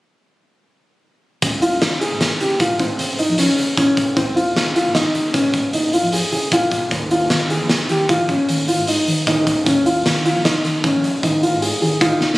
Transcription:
1.42 C#2, kick, closed hi-hat
1.62 F4, closed hi-hat
1.81 C#3, snare, closed hi-hat
2.01 G#4, closed hi-hat
2.12 G#1
2.21 snare, closed hi-hat
2.40 C#3 G4, closed hi-hat
2.60 F4, kick, closed hi-hat
2.71 G#1
2.79 C4, kick, closed hi-hat
2.99 C#3, closed hi-hat
3.19 D#4, closed hi-hat
3.29 F2
3.38 C#4, snare, closed hi-hat
3.58 C#3, closed hi-hat
3.77 C#4, kick, closed hi-hat
3.88 C2
3.97 kick, closed hi-hat
4.16 C#2 C4, kick, closed hi-hat
4.36 F4, closed hi-hat
4.56 C#3, snare, closed hi-hat
4.76 F4, closed hi-hat
4.86 G#1
4.95 D#4, snare, closed hi-hat
5.15 C#3, closed hi-hat
5.33 C#4, kick, snare, closed hi-hat
5.44 G#1
5.54 kick, closed hi-hat
5.73 C#3 D#4, closed hi-hat
5.93 F4, closed hi-hat
6.03 F2
6.12 G#4, closed hi-hat
6.32 C#3 G#4, closed hi-hat
6.52 F4, kick, closed hi-hat
6.62 C2
6.71 kick, closed hi-hat
6.91 D#2, kick, closed hi-hat
7.11 F4, closed hi-hat
7.30 D#3, snare, closed hi-hat
7.50 G#4, closed hi-hat
7.60 A#1
7.70 snare, closed hi-hat
7.89 D#3 G4, snare, closed hi-hat
8.09 F4, kick, closed hi-hat
8.19 A#1
8.29 C#4, kick, closed hi-hat
8.49 D#3, closed hi-hat
8.68 F4, closed hi-hat
8.78 G#2
8.87 D#4, closed hi-hat
9.07 D#3, closed hi-hat
9.27 D#4, kick, snare, closed hi-hat
9.37 C#2
9.47 kick, closed hi-hat
9.66 D#2 C#4, kick, closed hi-hat
9.86 F4, closed hi-hat
10.06 D#3, snare, closed hi-hat
10.25 F4, closed hi-hat
10.36 A#1
10.45 D#4, snare, closed hi-hat
10.64 D#3, snare, closed hi-hat
10.84 C#4, kick, closed hi-hat
10.94 A#1
11.04 closed hi-hat
11.23 D#3 D#4, kick, closed hi-hat
11.42 F4, closed hi-hat
11.53 G#2
11.62 G#4, closed hi-hat
11.82 D#3 G#4, closed hi-hat
12.01 D#4 F4, kick, closed hi-hat
12.12 C#2
12.21 snare
12.34 snare

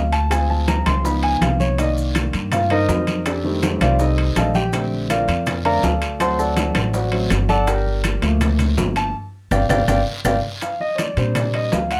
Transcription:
Already playing: D2 A3 A#3 F4 F5
0.12 A5, high timbale, short guiro, maracas
0.30 G#3 C4 F4 G#5, high bongo, high conga, high timbale, long guiro, claves, maracas
0.50 A5, high bongo, high conga
0.68 A#5, high bongo, high conga, high timbale, short guiro, maracas
0.86 C#2 C6, high conga, high timbale, short guiro, claves, maracas
1.04 F3 B3 D#4 B5, high bongo, high conga, long guiro, maracas
1.23 G#5, high bongo, high conga, high timbale
1.41 C2 F5, high bongo, low bongo, high conga, high timbale, short guiro, claves, maracas
1.60 C#5, high bongo, high conga, short guiro, maracas
1.78 D#3 A#3 D5 D#5, high bongo, high conga, high timbale, long guiro, maracas
1.97 high conga, maracas
2.15 high bongo, high conga, high timbale, short guiro, claves, maracas
2.33 G2, high conga, high timbale, short guiro, maracas
2.52 F4 F5, high bongo, high conga, low conga, high timbale, long guiro, claves, maracas
2.70 D#4 A#4 C5 D#5, high conga, high timbale
2.88 F2, high bongo, low bongo, high conga, low timbale, short guiro, maracas
3.07 high conga, high timbale, short guiro, maracas
3.26 D4 G4 A4 D5, high bongo, high conga, high timbale, long guiro, claves, maracas
3.44 D#3 G3 A3 C4, high bongo, high conga
3.63 high bongo, high conga, high timbale, short guiro, maracas
3.81 C2 F4 C5 D5 F5, high conga, high timbale, short guiro, claves, maracas
3.99 D#4 A4 C5 D#5, high bongo, high conga, long guiro, maracas
4.18 high bongo, high conga, high timbale
4.36 A#1 D#3 G3 A3 D4 A4 D#5 F5 A5, high bongo, low bongo, high conga, high timbale, short guiro, claves, maracas
4.54 G4 G5, high conga, short guiro, maracas
4.72 D3 A3 C4, high bongo, high conga, high timbale, long guiro, maracas
4.92 high conga
5.10 F4 A#4 D5 F5, high bongo, high conga, high timbale, short guiro, claves, maracas
5.28 F2, high conga, high timbale, short guiro, maracas
5.46 high bongo, high conga, low conga, high timbale, long guiro, claves, maracas
5.65 D3 A3 C4 A#4 D5 F5 A#5, high conga, high timbale
5.83 D2 A4 D5 F5 A5, high bongo, low bongo, high conga, low timbale, short guiro, maracas
6.02 high timbale, short guiro, maracas
6.20 F#3 A3 C4 C5 F#5 A5 C6, high bongo, high conga, high timbale, long guiro, claves, maracas
6.38 A4 D5 F#5 A5, high bongo, high conga, maracas
6.56 high bongo, high conga, high timbale, short guiro, maracas
6.75 A1, high conga, high timbale, short guiro, claves, maracas
6.94 F#4 C5 D5 F#5, high bongo, high conga, long guiro, maracas
7.12 F#3 A3 C4, high bongo, high conga, high timbale
7.30 G1, high bongo, low bongo, high conga, high timbale, short guiro, claves, maracas
7.49 A4 D5 F#5 A5, high bongo, high conga, short guiro, maracas
7.67 G4 A#4 D5 G5, high bongo, high conga, high timbale, long guiro, maracas
7.86 high conga
8.04 high bongo, high conga, high timbale, short guiro, claves, maracas
8.22 D2 F3 A3 A#3, high conga, high timbale, short guiro, maracas
8.41 high bongo, high conga, low conga, high timbale, long guiro, claves, maracas
8.59 high conga, low conga, high timbale, maracas
8.77 G1, high bongo, low bongo, high conga, low timbale, short guiro, maracas
8.96 A5, high timbale, short guiro, maracas
9.51 G1 D5 F5 G5, low bongo, low conga, high timbale, long guiro, claves, maracas
9.69 G1 D5 F5 G5, low bongo, low conga, high timbale, long guiro, claves, maracas
9.88 G1 D5 F5 G5, low bongo, low conga, high timbale, long guiro, claves, maracas
10.25 G1 D5 F5 G5, low bongo, low conga, high timbale, claves, maracas
10.62 F5, high bongo, high conga, high timbale, long guiro, maracas
10.80 D#5, high conga
10.95 C#5, high bongo, high conga, high timbale, short guiro, claves, maracas
11.00 D5
11.17 A#2 G3 C4 D4 C5, high conga, high timbale, short guiro, maracas
11.35 D5, high bongo, high conga, low conga, high timbale, long guiro, claves, maracas
11.54 D#5, high conga, high timbale
11.72 D2 F5, high bongo, low bongo, high conga, low timbale, short guiro, maracas
11.91 F#5, high timbale, short guiro, maracas

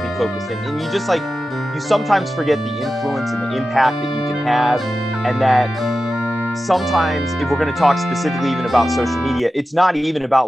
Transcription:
Already playing: F2 C4 F4 A4 D#5
0.15 G2
0.32 D5
0.48 A2 C5
0.67 A4
0.79 A#2 D4 F4 A#4
0.84 A#2 D4
1.16 D3
1.49 C3 A#4
1.84 D3 C5
2.18 C3 D5
2.52 A2
2.81 D4 F4
2.85 A#2 G4 G5
3.18 F5
3.50 D#5
3.83 D3 F4 D5
4.33 C5
4.50 D5
4.77 C4 F4 C5
4.82 A2 F4
5.14 A4
5.45 G4
5.75 D4 F4 A4
5.79 A#2 F4
6.11 A#4
6.74 F2 C4 F4 A4
6.78 F2 F4 D5
7.11 C5
7.42 A#4
7.76 F3 A4
8.24 G4
8.38 A4
8.68 C4 G4
8.72 E2 G4
9.05 E4

